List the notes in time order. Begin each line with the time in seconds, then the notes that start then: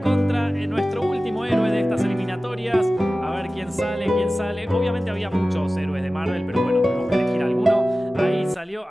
0.03 G2 D3 B3 D4
0.77 G4
1.02 F#4
1.48 B2 G3 B3 E4
1.97 B2 G3 D4
2.74 F#4
2.97 E2 G3 C4 G4
3.78 C5
4.04 F2 G#3 D4 B4
4.67 F#2 F#3 C#4 B4
5.31 F#2 F#3 C#4 A#4
6.26 C#4 A4
6.52 B2 F#3 B3 B4
6.58 D4
6.84 E4 C#5
7.08 B2 F#3 B3 D5
7.13 F#4
7.66 G4 E5
8.15 D3 F#3 B3 D5
8.20 F#4